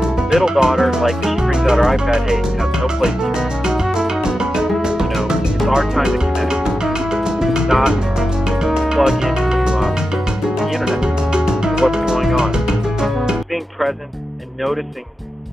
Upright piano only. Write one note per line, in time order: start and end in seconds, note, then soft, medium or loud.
0.00 0.12 A3 medium
0.00 0.12 A4 medium
0.00 0.12 A5 medium
0.18 0.42 B3 medium
0.18 0.42 B4 medium
0.18 0.43 B5 medium
0.47 0.72 E4 medium
0.47 0.72 E5 medium
0.47 0.72 E6 medium
0.78 0.90 B3 medium
0.78 0.90 B4 medium
0.78 0.91 B5 medium
0.93 1.18 E3 medium
0.93 1.18 E4 medium
0.93 1.18 E5 medium
1.23 1.48 G#3 medium
1.23 1.48 G#4 medium
1.23 1.48 G#5 medium
1.53 1.66 B3 medium
1.53 1.66 B4 medium
1.53 1.66 B5 medium
1.68 1.93 G#3 medium
1.68 1.93 G#4 medium
1.68 1.93 G#5 medium
1.99 2.23 C#4 medium
1.99 2.24 C#5 medium
1.99 2.24 C#6 medium
2.29 2.54 A#3 medium
2.29 2.54 A#4 medium
2.29 2.54 A#5 medium
2.59 2.84 C#4 medium
2.59 2.84 C#5 medium
2.59 2.84 C#6 medium
2.90 3.14 E4 medium
2.90 3.14 E5 medium
2.90 3.14 E6 medium
3.18 3.31 A3 medium
3.18 3.31 A4 medium
3.18 3.32 A5 medium
3.34 3.59 D#3 medium
3.34 3.59 D#4 medium
3.34 3.59 D#5 medium
3.64 3.89 F#3 medium
3.64 3.89 F#4 medium
3.64 3.89 F#5 medium
3.94 4.07 A3 medium
3.94 4.07 A4 medium
3.94 4.07 A5 medium
4.09 4.34 F#3 medium
4.09 4.34 F#4 medium
4.09 4.34 F#5 medium
4.40 4.64 B3 medium
4.40 4.64 B4 medium
4.40 4.65 B5 medium
4.69 4.94 G#3 medium
4.69 4.94 G#4 medium
4.69 4.95 G#5 medium
5.00 5.25 B3 medium
5.00 5.25 B4 medium
5.00 5.25 B5 medium
5.29 5.54 E4 medium
5.29 5.55 E5 medium
5.29 5.55 E6 medium
5.60 5.72 G#3 medium
5.60 5.73 G#4 medium
5.60 5.73 G#5 medium
5.75 6.00 D#3 medium
5.75 6.01 D#4 medium
5.75 6.01 D#5 medium
6.06 6.18 F#3 medium
6.06 6.18 F#4 medium
6.06 6.18 G#4 medium
6.21 6.45 F#3 medium
6.21 6.45 F#4 medium
6.21 6.46 G#4 medium
6.51 6.75 F#3 medium
6.51 6.75 F#4 medium
6.51 6.76 G#4 medium
6.81 7.06 E3 medium
6.81 7.06 E4 medium
6.81 7.06 E5 medium
7.11 7.36 G#3 medium
7.11 7.36 G#4 medium
7.11 7.36 B4 medium
7.42 7.66 E3 medium
7.42 7.66 E4 medium
7.42 7.66 E5 medium
7.72 7.96 G#3 medium
7.72 7.97 G#4 medium
7.72 7.97 B4 medium
8.02 8.14 A#3 medium
8.02 8.14 A#4 medium
8.02 8.14 C#5 medium
8.17 8.42 E3 medium
8.17 8.42 E4 medium
8.17 8.42 E5 medium
8.47 8.59 A#3 medium
8.47 8.60 A#4 medium
8.47 8.60 C#5 medium
8.62 8.87 A#3 medium
8.62 8.87 A#4 medium
8.62 8.87 C#5 medium
8.93 9.17 A#3 medium
8.93 9.17 A#4 medium
8.93 9.17 C#5 medium
9.22 9.47 D#3 medium
9.22 9.47 D#4 medium
9.22 9.47 D#5 medium
9.52 9.77 F#3 medium
9.52 9.77 F#4 medium
9.52 9.77 B4 medium
9.82 10.07 D#3 medium
9.82 10.07 D#4 medium
9.82 10.07 D#5 medium
10.12 10.37 F#3 medium
10.12 10.37 F#4 medium
10.12 10.38 B4 medium
10.43 10.55 F#3 medium
10.43 10.55 F#4 medium
10.43 10.56 G#4 medium
10.58 10.83 D#3 medium
10.58 10.83 D#4 medium
10.58 10.83 D#5 medium
10.88 11.00 F#3 medium
10.88 11.01 F#4 medium
10.88 11.01 G#4 medium
11.03 11.28 F#3 medium
11.03 11.28 F#4 medium
11.03 11.28 G#4 medium
11.33 11.58 F#3 medium
11.33 11.58 F#4 medium
11.33 11.58 G#4 medium
11.63 11.88 E3 medium
11.63 11.88 E4 medium
11.63 11.88 E5 medium
11.94 12.18 G#3 medium
11.94 12.18 G#4 medium
11.94 12.18 B4 medium
12.24 12.48 E3 medium
12.24 12.49 E4 medium
12.24 12.49 E5 medium
12.53 12.78 G#3 medium
12.53 12.79 G#4 medium
12.53 12.79 B4 medium
12.84 12.96 E3 medium
12.84 12.96 E4 medium
12.84 12.97 G#4 medium
12.99 13.24 C#3 medium
12.99 13.24 C#4 medium
12.99 13.24 C#5 medium
13.29 13.41 E3 medium
13.29 13.41 E4 medium
13.29 13.42 G#4 medium